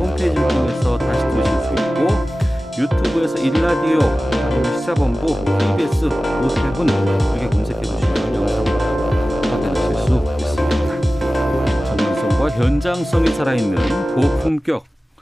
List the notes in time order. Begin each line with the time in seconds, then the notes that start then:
Already playing: D2 C3 F3 E5
0.04 open hi-hat
0.18 open hi-hat
0.36 D2 D4 E4 F4 C5, open hi-hat
0.49 snare, open hi-hat
0.68 snare, open hi-hat
0.82 kick, open hi-hat
1.00 C2 D4 E4 F4 C5, open hi-hat
1.13 D4 E4 F4 C5, open hi-hat
1.32 C2, open hi-hat
1.45 D4 E4 F4 C5, kick, snare, open hi-hat
1.64 open hi-hat
1.77 D4 E4 F4 C5, snare, open hi-hat
1.95 D4 E4 F4 C5, open hi-hat
2.09 D4 E4 F4 C5, kick, open hi-hat
2.27 open hi-hat
2.40 D3 A#3 F4, kick, open hi-hat
2.59 open hi-hat
2.73 open hi-hat
2.91 D4 F4 A#4 C5, kick
3.05 snare, open hi-hat
3.23 open hi-hat
3.36 open hi-hat
3.55 D4 F4 A#4 C5, kick, snare, open hi-hat
3.69 D4 F4 A#4 C5, open hi-hat
3.87 open hi-hat
4.00 C2 D4 F4 A#4 C5, kick, open hi-hat
4.19 open hi-hat
4.32 D4 F4 A#4 C5, snare, open hi-hat
4.51 D4 F4 A#4 C5, open hi-hat
4.64 D4 F4 A#4 C5, open hi-hat
4.82 open hi-hat
4.96 G1 F3 A#3 G4, kick, open hi-hat
5.14 open hi-hat
5.28 open hi-hat
5.46 G2 D4 F4 G4 A#4, open hi-hat
5.60 snare, open hi-hat
5.79 snare, open hi-hat
5.92 kick, open hi-hat
6.10 F1 D4 F4 G4 A#4, open hi-hat
6.24 D4 F4 G4 A#4, open hi-hat
6.43 F1, open hi-hat
6.49 open hi-hat
6.56 D4 F4 G4 A#4, kick, snare
6.75 open hi-hat
6.88 G2 D4 F4 G4 A#4, snare, open hi-hat
7.07 D4 F4 G4 A#4, open hi-hat
7.20 G1 D4 F4 G4 A#4, kick, open hi-hat
7.39 open hi-hat
7.51 A1 D3 A3 F4, kick, open hi-hat
7.70 open hi-hat
7.84 open hi-hat
8.02 A1 D4 F4 A4 C5, kick, snare, open hi-hat
8.16 snare, open hi-hat
8.34 open hi-hat
8.48 open hi-hat
8.66 D4 F4 A4 C5, kick, snare, open hi-hat
8.80 D4 F4 A4 C5, open hi-hat
8.98 A1, open hi-hat
9.12 F1 D4 F4 A4 C5, kick
9.30 open hi-hat
9.43 snare, open hi-hat
9.62 open hi-hat
9.75 A1 D4 F4 A4 C5, open hi-hat
9.94 open hi-hat
10.07 D2 C3 F3 E5, kick, open hi-hat
10.26 open hi-hat
10.39 open hi-hat
10.58 D2 D4 E4 F4 C5, open hi-hat
10.71 snare, open hi-hat
10.89 open hi-hat
11.03 kick, open hi-hat
11.21 C2 D4 E4 F4 C5, open hi-hat
11.35 D4 E4 F4 C5, open hi-hat
11.53 C2, open hi-hat
11.67 D4 E4 F4 C5, kick, snare, open hi-hat
11.85 open hi-hat
11.99 D4 E4 F4 C5, snare, open hi-hat
12.17 D4 E4 F4 C5, open hi-hat
12.30 D4 E4 F4 C5, kick, open hi-hat
12.49 open hi-hat
12.62 D3 A#3 F4, kick, open hi-hat
12.81 open hi-hat
12.94 open hi-hat
13.13 D4 F4 A#4 C5, kick, open hi-hat
13.26 snare, open hi-hat
13.45 open hi-hat
13.58 open hi-hat
13.77 D4 F4 A#4 C5, kick, snare, open hi-hat
13.80 snare
13.84 snare
13.87 D4 F4 A#4 C5, snare, open hi-hat
14.09 open hi-hat
14.22 C2 D4 F4 A#4 C5, kick, open hi-hat
14.41 open hi-hat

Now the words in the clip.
홈페이지를 통해서 다시 들으실 수 있고 유튜브에서 1라디오 아니면 시사본부, 뭐 KBS 오태훈 이렇게 검색해 보시면 영상으로도 확인하실 수 있습니다. 전문성과 현장성이 살아있는 고품격